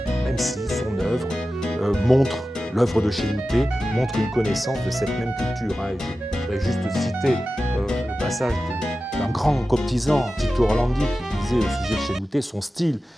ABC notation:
X:1
M:3/4
L:1/16
Q:"Swing" 1/4=192
K:E
V:1 name="Clarinet"
d2 c2 B2 A2 G2 A2 | B2 A2 G2 F2 G2 A2 | B12 | z2 B2 c2 d2 e2 f2 |
(3g2 f2 g2 a2 f2 e2 c2 | d2 e2 f2 f6 | z6 c2 B2 =c2 | c2 e2 d2 f2 e2 f2 |
g2 B2 d2 f2 g2 ^a2 | b2 a2 g2 =g4- g z | [K:Ab] z12 | z12 |
z12 |]
V:2 name="Violin"
z12 | z12 | z12 | z12 |
z12 | z12 | z12 | z12 |
z12 | z12 | [K:Ab] z8 f2 _f2 | (3e2 c2 =A2 F2 G2 A2 G2 |
(3F2 A2 c2 f2 e2 d2 e2 |]
V:3 name="Steel-string acoustic guitar"
[B,,C,F,B,DB]2 z2 [B,,C,F,B,DB]2 z2 [B,,C,F,B,DB]2 z2 | [E,B,DG]2 z2 [E,B,DG]2 z2 [E,B,DG]2 z2 | [E,B,DG]2 z2 [E,B,DG]2 z2 [E,B,DG]2 z2 | [E,B,CG]2 z2 [E,B,CG]2 z2 [E,B,CG]2 z2 |
[C,E,A,CG]2 z2 [C,E,A,CG]2 z2 [C,E,A,CG]2 z2 | [B,,F,B,DF]2 z2 [B,,F,B,DF]2 z2 [B,,F,B,DF]2 z2 | [C,E,B,CG]2 z2 [C,E,B,CG]2 z2 [C,E,B,CG]2 z2 | [C,E,^A,CF]2 z2 [C,E,A,CF]2 z2 [C,E,A,CF]2 z2 |
[B,,C,F,B,DB]2 z2 [B,,C,F,B,DB]2 z2 [B,,C,F,B,DB]2 z2 | [E,B,DG]2 z2 [E,B,DG]2 z2 [D,^A,C=G^A]2 z2 | [K:Ab] [A,CFA]2 z2 [A,CFA]2 z2 [A,CFA]2 z2 | [F,CE=A]2 z2 [F,CEA]2 z2 [F,CEA]2 z2 |
[F,A,DFB]2 z2 [F,A,DFB]2 z2 [F,A,DFB]2 z2 |]
V:4 name="Upright bass" clef=bass
B,,,4 C,,4 D,,4 | E,,12 | E,,12 | E,,4 C,,4 B,,,4 |
A,,,12 | B,,,4 A,,,4 B,,,4 | C,,4 D,,4 E,,4 | F,,12 |
B,,,4 C,,4 D,,4 | E,,8 D,,4 | [K:Ab] A,,,12 | F,,,12 |
F,,,4 C,,4 D,,4 |]